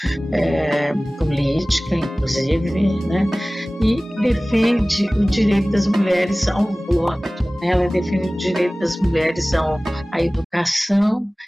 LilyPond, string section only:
\new Staff \with { instrumentName = "String section" } { \time 4/4 \key des \major \tempo 4 = 92 <aes' aes''>2 <c'' c'''>2 | <des'' des'''>2 <ees'' ees'''>2 | <des'' des'''>2. <c'' c'''>4 | <bes' bes''>2~ <bes' bes''>8 <aes' aes''>4. | }